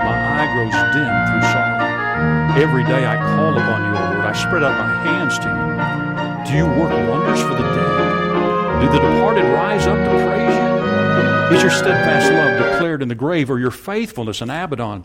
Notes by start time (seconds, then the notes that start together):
Already playing: F5
0.01 A#1 A#2 A#5
0.18 A#3
0.37 D4 F4 A#5
0.55 A#4
0.72 D4 F4 F5 F#5 A#5
0.91 A#4
1.07 A#1 A#2 F5
1.25 A#3
1.43 D4 F4 D5 A#5
1.79 D4 F4 D5 F5 A#5
1.97 G#4 A#4
2.14 D#2 D#3 A#4
2.32 A#3
2.49 D#4 F#4 D#5 A#5
2.68 A#4
2.86 D#4 F#4 D#5 F#5 A#5
3.03 A#4
3.20 G#1 G#2 C#5
3.38 F3
3.56 F4 B4 F5 G#5
3.76 F4
3.93 F4 C#5 F5 G#5
4.12 F4 B4
4.30 A#1 A#2 A#4
4.49 F3
4.67 A#2 D4 F4 D5 A#5
4.87 F4
5.05 D4 F4 F5 A#5
5.25 F4
5.42 A#1 A#2 D#3
5.60 F3
5.78 D3 D4 F4 D5 A#5
5.98 F4
6.17 D4 F4 F5 A#5
6.36 F4 G#4 G#5
6.52 D#2 D#3 F#3 A#4 A#5
6.71 F#3
6.88 A#3 D#4 F#4 A#4
7.08 A#4 C#5 C#6
7.26 F#3 A#3 D#4 F#4 A#4 D#5 D#6
7.44 A#4
7.61 F1 F2 F3 G#4 D5 D6
7.79 G#3
7.97 G#3 D4 F4 G#4
8.34 G#3 D4 F4 G#4 C5 C6
8.52 G#4
8.68 D#2 D#3 F#3 A#4 A#5
8.86 F#3
9.04 A#3 D#4 F#4 A#4
9.23 A#4
9.40 A#3 D#4 F#4 G#4 A#4 G#5
9.59 A#4
9.74 D#2 D#3 F#3 F#4 A#4 F#5
9.93 F#3
10.10 A#3 D#4 F#4 A#4
10.29 A#4
10.46 A#3 D#4 F#4 A#4
10.64 A#4 C#5 C#6
10.81 G#1 G#2 F#3 B4 D#5 D#6
10.99 D#3
11.15 F#3 B3 D#4 F#4 B4
11.35 D#4
11.53 F#3 B3 D#4 F#4 B4 G#5 G#6
11.70 D#4 F5 F6
11.87 A#1 A#2 G3 C#5 G5 G6
12.05 A#3
12.22 G3 C#4 G4 A#4
12.41 C#4
12.58 C#4 G4 A#4 F5 F6
12.77 C#4